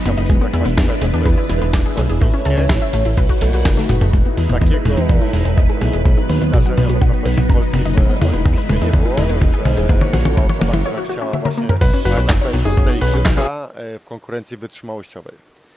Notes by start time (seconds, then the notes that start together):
Already playing: F#3 B3 D#4 B4
0.05 F#1 B3, closed hi-hat
0.17 F#1 D#5, closed hi-hat
0.29 E1 G#3 D4 E4 B4, kick, closed hi-hat
0.41 B3, closed hi-hat
0.53 E2 E4, closed hi-hat
0.65 E1 B3, closed hi-hat
0.77 E2 D4, kick, snare, closed hi-hat
0.90 B4, closed hi-hat
1.01 E1 G#3, closed hi-hat
1.14 E2 D4, closed hi-hat
1.25 E2 B4, kick, closed hi-hat
1.38 E4, closed hi-hat
1.49 E1 E4, closed hi-hat
1.62 E1 B3, closed hi-hat
1.73 E1 D5, kick, snare, closed hi-hat
1.85 G#4, closed hi-hat
1.97 B1 G#3, closed hi-hat
2.09 E1 G#4, closed hi-hat
2.21 A1 A3 C#4 C#5, kick, closed hi-hat
2.33 C#4, closed hi-hat
2.45 C#2 A4, closed hi-hat
2.57 C#2 C#4, closed hi-hat
2.69 A1 E4, kick, snare, closed hi-hat
2.81 E5, closed hi-hat
2.93 A1 A3, closed hi-hat
3.05 A1 E4, closed hi-hat
3.17 B1 D#4 F#4 B4, kick, closed hi-hat
3.29 F#4, kick, closed hi-hat
3.41 B1 A4, closed hi-hat
3.53 B1 F#4, closed hi-hat
3.65 F#1 F#4, kick, snare, closed hi-hat, high tom
3.77 A3, snare, closed hi-hat, high tom
3.89 F#1 F#4, closed hi-hat, mid tom
4.01 F#1 A3, closed hi-hat, mid tom
4.13 E1 G#3 D#4 E4 B4, kick, closed hi-hat, mid tom
4.25 B3, closed hi-hat
4.37 E2 E4, open hi-hat
4.49 E1 B3, closed hi-hat, mid tom
4.61 E2 D#4, kick, closed hi-hat
4.73 B4, closed hi-hat
4.85 E1 G#3, open hi-hat, mid tom
4.97 E2 D#4, closed hi-hat
5.09 E2 B4, kick, closed hi-hat, mid tom
5.21 E4, closed hi-hat
5.33 E1 E4, open hi-hat
5.45 E1 B3, closed hi-hat
5.57 E1 D#5, kick, closed hi-hat
5.70 G#4, closed hi-hat
5.81 B1 G#3, open hi-hat, mid tom
5.93 E1 G#4, closed hi-hat
6.05 B1 F#3 B3 D#4, kick, closed hi-hat, mid tom
6.17 D#4, closed hi-hat
6.29 D#2 B4, open hi-hat
6.41 D#2 D#4, closed hi-hat
6.53 B1 F#4, kick, closed hi-hat
6.66 F#5, closed hi-hat
6.78 B1 B3, open hi-hat, mid tom
6.89 B1 F#4, closed hi-hat
7.02 B1 F#5, kick, closed hi-hat, mid tom
7.13 B4, closed hi-hat
7.25 B1 B4, open hi-hat
7.38 B1 D#4, closed hi-hat, mid tom
7.49 F#1 A#5, kick, closed hi-hat
7.61 D#5, closed hi-hat
7.73 F#1 B3, open hi-hat, mid tom
7.85 F#1 D#5, closed hi-hat
7.97 E1 G#3 E4 B4, kick, closed hi-hat, mid tom
8.09 B3, closed hi-hat
8.21 E2 E4, open hi-hat, mid tom
8.33 E1 B3, closed hi-hat
8.45 E2 D#4, kick, closed hi-hat, mid tom
8.58 B4, closed hi-hat
8.69 E1 G#3, open hi-hat, mid tom
8.81 E2 D#4, closed hi-hat
8.93 E2 B4, kick, closed hi-hat, mid tom
9.05 E4, closed hi-hat
9.17 E1 E4, open hi-hat, mid tom
9.29 E1 B3, closed hi-hat
9.41 E1 D#5, kick, closed hi-hat, mid tom
9.53 G#4, closed hi-hat
9.65 B1 G#3, open hi-hat, mid tom
9.77 E1 G#4, closed hi-hat
9.89 F#1 A#3 F#4 C#5, kick, closed hi-hat, mid tom
10.01 C#4, closed hi-hat, mid tom
10.13 A#1 F#4, open hi-hat, mid tom
10.25 A#1 C#4, closed hi-hat, mid tom
10.37 F#1 E4, kick, closed hi-hat, mid tom
10.49 C#5, closed hi-hat, mid tom
10.61 F#1 A#3, open hi-hat, mid tom
10.73 F#1 E4, closed hi-hat, mid tom
10.85 C#5
10.97 F#4
11.09 F#4
11.22 C#4
11.33 E5, high tom
11.45 A#4, high tom
11.57 A#3
11.69 A#4, mid tom
11.81 B1 B3 D#4 F#4 B4 C#5, kick, closed hi-hat, crash
11.93 C#4, closed hi-hat
12.05 F#1 F#4 B4, open hi-hat
12.17 B1 C#4, closed hi-hat
12.29 F#1 D#4, kick, snare, clap, closed hi-hat
12.41 C#5, closed hi-hat
12.53 B1 B3, open hi-hat
12.65 F#1 D#4 G#4, closed hi-hat
12.77 F#1 C#5, kick, closed hi-hat
12.89 F#4, closed hi-hat
13.01 B1 F#4 B4, open hi-hat
13.13 B1 C#4, closed hi-hat
13.25 B1 D#5, kick, snare, clap, closed hi-hat
13.37 G#4 B4, snare, closed hi-hat